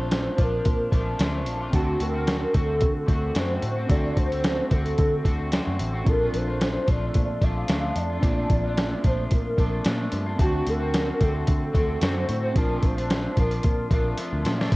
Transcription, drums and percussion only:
0.11 snare loud
0.11 closed hi-hat medium
0.38 kick medium
0.38 closed hi-hat medium
0.65 kick medium
0.65 closed hi-hat medium
0.92 kick medium
0.92 closed hi-hat medium
1.19 snare loud
1.19 closed hi-hat loud
1.46 closed hi-hat medium
1.73 kick loud
1.73 closed hi-hat medium
2.00 closed hi-hat medium
2.27 snare loud
2.27 closed hi-hat medium
2.54 kick medium
2.54 closed hi-hat medium
2.81 kick medium
2.81 closed hi-hat medium
3.08 kick medium
3.08 closed hi-hat medium
3.35 snare loud
3.35 closed hi-hat loud
3.62 closed hi-hat medium
3.89 kick loud
3.89 closed hi-hat medium
4.17 kick medium
4.17 closed hi-hat medium
4.32 closed hi-hat soft
4.44 snare loud
4.44 closed hi-hat medium
4.71 kick medium
4.71 closed hi-hat medium
4.86 closed hi-hat soft
4.98 kick medium
4.98 closed hi-hat medium
5.25 kick medium
5.25 closed hi-hat medium
5.52 snare loud
5.52 closed hi-hat loud
5.79 closed hi-hat medium
6.06 kick loud
6.06 closed hi-hat medium
6.34 closed hi-hat medium
6.61 snare medium
6.61 closed hi-hat medium
6.88 kick medium
6.88 closed hi-hat medium
7.14 kick medium
7.14 closed hi-hat medium
7.42 kick medium
7.42 closed hi-hat soft
7.68 snare loud
7.68 closed hi-hat loud
7.96 closed hi-hat medium
8.23 kick loud
8.23 closed hi-hat medium
8.50 kick medium
8.50 closed hi-hat medium
8.77 snare loud
8.77 closed hi-hat medium
9.04 kick medium
9.04 closed hi-hat medium
9.31 kick medium
9.31 closed hi-hat medium
9.58 kick medium
9.58 closed hi-hat medium
9.85 snare loud
9.85 closed hi-hat loud
10.12 closed hi-hat medium
10.39 kick loud
10.39 closed hi-hat medium
10.67 closed hi-hat medium
10.94 snare loud
10.94 closed hi-hat medium
11.21 kick medium
11.21 closed hi-hat medium
11.47 kick medium
11.47 closed hi-hat medium
11.75 kick medium
11.75 closed hi-hat medium
12.01 snare loud
12.01 closed hi-hat loud
12.29 closed hi-hat medium
12.56 kick loud
12.56 closed hi-hat medium
12.83 kick medium
12.83 closed hi-hat medium
12.98 closed hi-hat soft
13.10 snare loud
13.10 closed hi-hat medium
13.37 kick medium
13.37 closed hi-hat medium
13.51 closed hi-hat soft
13.63 kick medium
13.63 closed hi-hat medium
13.91 kick medium
13.91 closed hi-hat medium
14.18 closed hi-hat loud
14.45 snare medium
14.45 closed hi-hat medium
14.61 snare medium
14.72 kick loud
14.72 closed hi-hat medium
14.72 crash medium

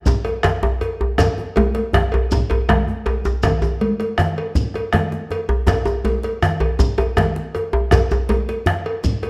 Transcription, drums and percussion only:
0.06 bombo low loud
0.06 djembe slap medium
0.06 djembe tone medium
0.06 shekere medium
0.25 bombo rim soft
0.25 cowbell medium
0.25 djembe tone medium
0.25 high conga soft
0.43 bombo rim loud
0.43 cowbell medium
0.43 djembe slap medium
0.43 djembe slap soft
0.43 low conga medium
0.43 djembe bass medium
0.43 shekere soft
0.63 djembe slap medium
0.63 djembe tone medium
0.63 high conga soft
0.81 bombo rim soft
0.81 cowbell medium
0.81 djembe slap soft
0.81 djembe tone medium
1.01 djembe tone medium
1.01 high conga soft
1.18 bombo rim loud
1.18 bombo low loud
1.18 cowbell medium
1.18 djembe slap medium
1.18 djembe bass medium
1.18 low conga medium
1.18 shekere medium
1.38 djembe tone medium
1.56 cowbell medium
1.56 djembe tone loud
1.56 high conga medium
1.75 bombo rim soft
1.75 cowbell medium
1.75 djembe slap medium
1.75 high conga soft
1.93 bombo rim loud
1.93 djembe tone medium
1.93 djembe bass medium
1.93 low conga medium
2.12 cowbell medium
2.12 djembe slap soft
2.12 djembe tone medium
2.31 bombo rim soft
2.31 bombo low loud
2.31 djembe slap medium
2.31 djembe tone medium
2.31 shekere medium
2.50 cowbell soft
2.50 djembe slap soft
2.50 djembe tone medium
2.50 high conga soft
2.69 bombo rim loud
2.69 cowbell soft
2.69 djembe slap soft
2.69 high conga medium
2.69 djembe tone loud
2.69 djembe bass medium
2.69 low conga medium
2.87 djembe bass soft
3.06 bombo rim soft
3.06 cowbell soft
3.06 djembe slap soft
3.06 djembe tone medium
3.25 djembe slap medium
3.25 djembe tone medium
3.25 shekere soft
3.43 bombo rim loud
3.43 bombo low loud
3.43 cowbell medium
3.43 djembe slap medium
3.43 djembe tone medium
3.43 djembe bass medium
3.43 low conga medium
3.43 shekere medium
3.62 djembe tone medium
3.62 shekere soft
3.63 djembe tone medium
3.81 cowbell soft
3.81 high conga medium
4.00 cowbell soft
4.00 djembe slap medium
4.18 bombo rim loud
4.18 djembe tone medium
4.18 djembe bass medium
4.18 low conga medium
4.18 shekere soft
4.38 cowbell soft
4.55 bombo low loud
4.55 djembe slap medium
4.55 shekere medium
4.74 bombo rim soft
4.74 cowbell soft
4.74 djembe tone medium
4.74 high conga soft
4.93 bombo rim loud
4.93 cowbell medium
4.93 high conga medium
4.93 low conga medium
4.93 djembe bass medium
5.12 djembe slap medium
5.12 high conga soft
5.31 bombo rim soft
5.31 cowbell medium
5.31 djembe slap soft
5.31 djembe tone medium
5.49 djembe tone medium
5.49 high conga soft
5.67 bombo rim loud
5.67 bombo low loud
5.67 cowbell medium
5.67 djembe slap medium
5.67 djembe tone medium
5.67 djembe bass medium
5.67 low conga medium
5.67 shekere medium
5.85 djembe tone medium
5.85 shekere soft
6.05 cowbell medium
6.05 djembe tone medium
6.05 high conga medium
6.23 cowbell soft
6.23 djembe slap medium
6.42 bombo rim loud
6.42 djembe tone medium
6.42 djembe bass medium
6.42 low conga medium
6.42 shekere soft
6.60 cowbell soft
6.60 djembe tone medium
6.79 bombo low loud
6.79 djembe slap medium
6.79 djembe tone medium
6.79 shekere medium
6.98 bombo rim soft
6.98 cowbell medium
6.98 djembe tone medium
6.98 high conga soft
7.17 bombo rim loud
7.17 cowbell medium
7.17 djembe slap soft
7.17 djembe tone medium
7.17 high conga medium
7.17 djembe bass medium
7.17 low conga medium
7.17 shekere soft
7.36 djembe slap medium
7.36 high conga soft
7.55 bombo rim soft
7.55 cowbell medium
7.55 djembe slap soft
7.55 djembe tone medium
7.73 djembe tone medium
7.73 high conga soft
7.91 bombo rim medium
7.91 bombo low medium
7.91 cowbell medium
7.91 djembe slap medium
7.91 djembe tone medium
7.91 djembe bass medium
7.91 low conga medium
7.91 shekere medium
8.11 djembe tone medium
8.11 shekere soft
8.29 cowbell medium
8.29 high conga medium
8.29 djembe tone medium
8.49 cowbell soft
8.49 djembe slap medium
8.66 bombo rim loud
8.66 djembe tone medium
8.66 djembe bass medium
8.66 low conga medium
8.86 cowbell medium
9.04 bombo low loud
9.04 djembe slap medium
9.04 shekere medium
9.23 bombo rim soft
9.23 cowbell medium
9.23 djembe tone medium
9.23 high conga soft

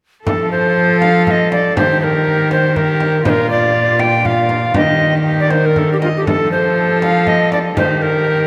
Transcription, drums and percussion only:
0.27 frame drum medium
1.02 frame drum soft
1.27 frame drum soft
1.52 frame drum soft
1.77 frame drum medium
2.51 frame drum soft
2.76 frame drum soft
3.00 frame drum soft
3.25 frame drum medium
4.00 frame drum medium
4.25 frame drum soft
4.49 frame drum soft
4.74 frame drum medium
5.50 frame drum soft
5.76 frame drum soft
6.02 frame drum soft
6.27 frame drum medium
7.02 frame drum medium
7.27 frame drum soft
7.52 frame drum soft
7.77 frame drum medium

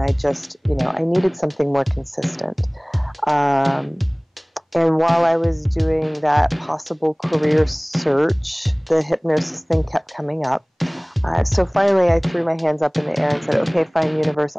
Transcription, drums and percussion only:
0.08 kick loud
0.08 closed hi-hat medium
0.30 snare soft
0.43 closed hi-hat medium
0.65 kick loud
0.79 snare loud
0.79 closed hi-hat medium
1.15 snare loud
1.15 closed hi-hat medium
1.50 closed hi-hat medium
1.86 kick medium
1.86 closed hi-hat medium
2.23 snare loud
2.23 closed hi-hat loud
2.58 kick loud
2.58 closed hi-hat medium
2.94 kick loud
2.94 closed hi-hat medium
3.15 closed hi-hat soft
3.29 closed hi-hat medium
3.65 snare loud
3.65 closed hi-hat medium
4.01 kick medium
4.01 closed hi-hat medium
4.37 closed hi-hat medium
4.73 closed hi-hat medium
5.08 snare loud
5.08 open hi-hat medium
5.44 kick loud
5.44 closed hi-hat medium
5.65 kick loud
5.80 kick loud
5.80 closed hi-hat medium
6.02 snare soft
6.15 closed hi-hat medium
6.37 kick loud
6.51 snare loud
6.51 closed hi-hat medium
6.86 closed hi-hat medium
7.23 snare medium
7.23 closed hi-hat medium
7.33 snare medium
7.33 closed hi-hat medium
7.43 snare loud
7.43 closed hi-hat medium
7.51 snare medium
7.51 closed hi-hat medium
7.58 kick loud
7.58 closed hi-hat medium
7.93 snare loud
7.93 closed hi-hat loud
8.29 kick medium
8.29 closed hi-hat medium
8.65 kick loud
8.65 closed hi-hat medium
8.87 closed hi-hat soft
9.01 closed hi-hat medium
9.37 snare loud
9.37 closed hi-hat medium
9.72 kick loud
9.72 closed hi-hat medium
10.08 closed hi-hat medium
10.44 closed hi-hat medium
10.80 snare loud
10.80 open hi-hat medium
11.16 kick loud
11.16 closed hi-hat medium
11.37 kick loud
11.52 kick loud
11.52 closed hi-hat medium
11.75 snare soft
11.88 closed hi-hat medium
12.09 kick medium
12.23 snare loud
12.23 closed hi-hat medium
12.59 closed hi-hat medium
12.95 snare loud
12.95 closed hi-hat medium
13.16 snare loud
13.16 closed hi-hat medium
13.30 snare loud
13.30 closed hi-hat medium
13.52 snare loud
13.52 closed hi-hat medium
13.66 snare loud
13.66 closed hi-hat loud
14.02 snare loud
14.02 closed hi-hat medium
14.23 snare loud
14.23 closed hi-hat medium

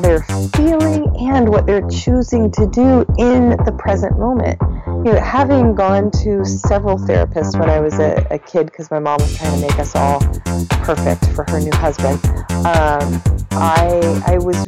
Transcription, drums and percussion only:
0.04 kick loud
0.04 closed hi-hat medium
0.04 shaker medium
0.17 shaker soft
0.29 open hi-hat medium
0.29 shaker medium
0.42 shaker medium
0.54 kick loud
0.54 snare loud
0.54 clap loud
0.54 closed hi-hat medium
0.54 shaker medium
0.67 shaker medium
0.80 open hi-hat medium
0.80 shaker medium
0.93 shaker medium
1.06 kick loud
1.06 crash medium
1.56 kick loud
1.56 snare medium
1.56 clap loud
2.07 kick loud
2.58 kick loud
2.58 snare medium
2.58 clap loud
3.09 kick loud
3.59 kick loud
3.59 snare medium
3.59 clap loud
4.11 kick loud
4.61 kick loud
4.61 snare medium
4.61 clap loud
5.12 kick loud
5.63 kick loud
5.63 snare medium
5.63 clap loud
6.14 kick loud
6.64 kick loud
6.64 snare medium
6.64 clap loud
7.16 kick loud
7.66 kick loud
7.66 snare medium
7.66 clap loud
8.17 kick loud
8.17 snare medium
9.19 kick loud
9.19 closed hi-hat medium
9.19 crash loud
9.19 shaker medium
9.32 shaker medium
9.45 open hi-hat medium
9.45 shaker medium
9.57 shaker medium
9.69 kick loud
9.69 snare loud
9.69 clap loud
9.69 closed hi-hat medium
9.69 shaker medium
9.83 shaker medium
9.95 open hi-hat medium
9.95 shaker medium
10.08 shaker medium
10.21 kick loud
10.21 closed hi-hat medium
10.21 shaker medium
10.34 shaker soft
10.46 open hi-hat medium
10.46 shaker medium
10.59 shaker medium
10.71 kick loud
10.71 snare medium
10.71 clap loud
10.71 closed hi-hat medium
10.71 shaker medium
10.84 shaker medium
10.97 open hi-hat medium
10.97 shaker soft
11.10 shaker medium
11.22 kick loud
11.22 closed hi-hat medium
11.22 shaker medium
11.35 shaker medium
11.48 open hi-hat medium
11.48 shaker medium
11.60 shaker medium
11.73 kick loud
11.73 snare medium
11.73 clap loud
11.73 closed hi-hat medium
11.73 shaker loud
11.86 shaker medium
11.99 open hi-hat medium
11.99 shaker medium
12.11 shaker medium
12.24 kick loud
12.24 closed hi-hat medium
12.24 shaker medium
12.37 shaker soft
12.49 open hi-hat medium
12.49 shaker medium
12.62 shaker medium
12.74 kick loud
12.74 snare medium
12.74 clap loud
12.74 closed hi-hat medium
12.74 shaker medium
12.87 shaker medium
13.01 open hi-hat medium
13.01 shaker medium
13.13 shaker medium
13.26 kick loud
13.26 closed hi-hat medium
13.26 shaker medium
13.38 shaker medium
13.51 open hi-hat medium
13.51 shaker medium
13.64 shaker medium
13.76 kick loud
13.76 snare medium
13.76 clap loud
13.76 closed hi-hat medium
13.76 shaker medium
13.89 shaker medium
14.02 open hi-hat medium
14.02 shaker medium
14.15 shaker medium
14.28 kick loud
14.28 closed hi-hat medium
14.28 shaker medium
14.40 shaker soft
14.53 open hi-hat medium
14.53 shaker medium

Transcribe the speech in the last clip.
they're feeling and what they're choosing to do in the present moment. You know, having gone to several therapists when I was a, a kid, because my mom was trying to make us all perfect for her new husband, um, I I was